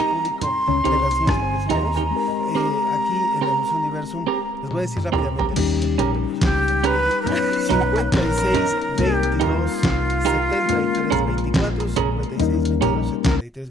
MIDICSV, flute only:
0, 0, Header, 1, 2, 480
1, 0, Start_track
1, 0, Tempo, 855920
1, 1196, Time_signature, 4, 2, 24, 8
1, 7519, End_track
2, 0, Start_track
2, 0, Title_t, "Flute"
2, 0, Program_c, 0, 73
2, 0, Note_on_c, 0, 82, 98
2, 215, Note_off_c, 0, 82, 0
2, 237, Note_on_c, 0, 84, 105
2, 722, Note_on_c, 0, 80, 109
2, 730, Note_off_c, 0, 84, 0
2, 967, Note_on_c, 0, 82, 90
2, 975, Note_off_c, 0, 80, 0
2, 2883, Note_off_c, 0, 82, 0
2, 3603, Note_on_c, 0, 67, 102
2, 3844, Note_on_c, 0, 71, 122
2, 3852, Note_off_c, 0, 67, 0
2, 4046, Note_off_c, 0, 71, 0
2, 4050, Note_on_c, 0, 70, 76
2, 4081, Note_on_c, 0, 71, 116
2, 4089, Note_off_c, 0, 70, 0
2, 4316, Note_off_c, 0, 71, 0
2, 4320, Note_on_c, 0, 71, 106
2, 4541, Note_off_c, 0, 71, 0
2, 4564, Note_on_c, 0, 70, 117
2, 5044, Note_on_c, 0, 67, 105
2, 5052, Note_off_c, 0, 70, 0
2, 5289, Note_on_c, 0, 65, 99
2, 5297, Note_off_c, 0, 67, 0
2, 6718, Note_off_c, 0, 65, 0
2, 7432, Note_on_c, 0, 70, 96
2, 7486, Note_off_c, 0, 70, 0
2, 7519, End_track
0, 0, End_of_file